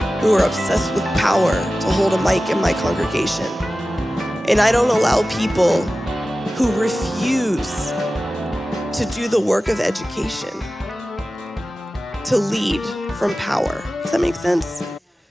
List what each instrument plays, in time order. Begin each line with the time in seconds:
0.01 picked electric bass G1, overdriven electric guitar G3 C4 E4 G4, clean electric guitar B4, kick, closed hi-hat
0.19 picked electric bass G2, overdriven electric guitar G3 C4 E4 G4, clean electric guitar C5, closed hi-hat
0.38 picked electric bass G2, overdriven electric guitar G3 C4 E4 G4, kick, snare, closed hi-hat, tambourine
0.58 overdriven electric guitar G3 C4 E4 G4, clean electric guitar E5, closed hi-hat
0.68 picked electric bass E2
0.77 overdriven electric guitar G3 C4 E4 G4, kick, closed hi-hat
0.96 picked electric bass E2, overdriven electric guitar G3 C4 E4 G4, closed hi-hat
1.06 clean electric guitar A5
1.15 overdriven electric guitar G3 C4 E4 G4, kick, snare, closed hi-hat, tambourine
1.34 picked electric bass A2, overdriven electric guitar G3 C4 E4 G4, clean electric guitar A5, closed hi-hat
1.44 snare
1.52 picked electric bass A1, overdriven electric guitar A2 E3 A3 C4 E4 A4, kick, closed hi-hat
1.70 overdriven electric guitar A2 E3 A3 C4 E4 A4, closed hi-hat
1.89 overdriven electric guitar A2 E3 A3 C4 E4 A4, kick, snare, closed hi-hat, tambourine
2.08 overdriven electric guitar A2 E3 A3 C4 E4 A4, picked electric bass A2, closed hi-hat
2.20 picked electric bass C2
2.27 overdriven electric guitar A2 E3 A3 C4 E4 A4, kick, closed hi-hat
2.46 overdriven electric guitar A2 E3 A3 C4 E4 A4, closed hi-hat
2.66 overdriven electric guitar A2 E3 A3 C4 E4 A4, picked electric bass A2, kick, snare, tambourine
2.84 picked electric bass A1, overdriven electric guitar A2 E3 A3 C4 E4 A4, floor tom
3.03 picked electric bass A1, overdriven electric guitar A2 E3 A3 C4 E4, clean electric guitar D5, kick, closed hi-hat
3.22 picked electric bass A1, overdriven electric guitar A2, closed hi-hat
3.41 snare, closed hi-hat
3.60 picked electric bass F2, overdriven electric guitar F3, clean electric guitar C5, kick, closed hi-hat
3.79 closed hi-hat
3.98 picked electric bass C2, overdriven electric guitar C3, kick, closed hi-hat
4.17 picked electric bass D2, overdriven electric guitar D3, clean electric guitar D5, snare, closed hi-hat
4.36 muted overdriven electric guitar stroke, muted picked electric bass stroke, closed hi-hat
4.55 picked electric bass C2, overdriven electric guitar A2 C3 E3 A3 C4 E4, clean electric guitar C5, kick, closed hi-hat
4.74 picked electric bass A2, overdriven electric guitar A3, kick, closed hi-hat
4.93 clean electric guitar A4, snare, closed hi-hat
5.12 picked electric bass A1, overdriven electric guitar A2, kick, closed hi-hat
5.31 clean electric guitar A4, closed hi-hat
5.49 picked electric bass F2, overdriven electric guitar F3, kick, closed hi-hat
5.69 snare, closed hi-hat
5.88 picked electric bass B1, overdriven electric guitar B2, kick, closed hi-hat
6.07 picked electric bass D2, overdriven electric guitar D3 A3 C4 F#4, kick, closed hi-hat
6.26 picked electric bass D2, overdriven electric guitar D3, closed hi-hat
6.45 snare, closed hi-hat
6.64 picked electric bass A#2, overdriven electric guitar A#3, kick, closed hi-hat
6.83 closed hi-hat
7.02 picked electric bass F2, overdriven electric guitar F3, kick, closed hi-hat
7.20 picked electric bass G2, overdriven electric guitar G3, snare, closed hi-hat
7.40 muted picked electric bass stroke, muted overdriven electric guitar stroke, closed hi-hat
7.57 picked electric bass F2, overdriven electric guitar D3 F3 A3 C4 F#4, kick, closed hi-hat
7.77 picked electric bass D3, overdriven electric guitar D4, kick, closed hi-hat
7.97 snare, closed hi-hat
8.15 picked electric bass E2, overdriven electric guitar E3, kick, closed hi-hat
8.34 closed hi-hat
8.52 picked electric bass D2, overdriven electric guitar D3, kick, closed hi-hat
8.72 snare, closed hi-hat
8.91 closed hi-hat
9.10 overdriven electric guitar A2, kick, crash
9.28 overdriven electric guitar A2, closed hi-hat
9.48 closed hi-hat
9.66 overdriven electric guitar F3, clean electric guitar E4, kick, closed hi-hat
9.86 closed hi-hat
10.03 overdriven electric guitar C3, clean electric guitar C4, kick, closed hi-hat
10.23 overdriven electric guitar D3, clean electric guitar A3, kick, closed hi-hat
10.41 clean electric guitar G3, muted overdriven electric guitar stroke, closed hi-hat
10.60 overdriven electric guitar C3, clean electric guitar A3, kick, closed hi-hat
10.80 overdriven electric guitar A3, kick, closed hi-hat
10.89 clean electric guitar B3
10.99 closed hi-hat
11.18 overdriven electric guitar A2, clean electric guitar C4, kick, closed hi-hat
11.38 closed hi-hat
11.57 overdriven electric guitar F3, kick, closed hi-hat
11.76 closed hi-hat
11.95 overdriven electric guitar B2, kick, closed hi-hat
12.14 overdriven electric guitar D3, clean electric guitar C4, kick, closed hi-hat
12.33 overdriven electric guitar D3, clean electric guitar A3, closed hi-hat
12.52 clean electric guitar C4, snare, closed hi-hat
12.71 overdriven electric guitar A#3, clean electric guitar D4, kick, closed hi-hat
12.90 clean electric guitar C4, closed hi-hat
13.09 overdriven electric guitar F3, clean electric guitar D4, kick, closed hi-hat
13.27 overdriven electric guitar G3, clean electric guitar E4, snare, closed hi-hat
13.47 clean electric guitar F#4, muted overdriven electric guitar stroke, closed hi-hat
13.66 overdriven electric guitar F3, kick, closed hi-hat
13.85 overdriven electric guitar D4, kick, closed hi-hat
14.04 snare, closed hi-hat
14.23 overdriven electric guitar E3, kick, closed hi-hat
14.42 closed hi-hat
14.52 snare
14.61 overdriven electric guitar D3, kick, closed hi-hat
14.80 snare, closed hi-hat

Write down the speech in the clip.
who are obsessed with power to hold a mic in my congregation. And I don't allow people who refuse to do the work of education, to lead from power. Does that make sense?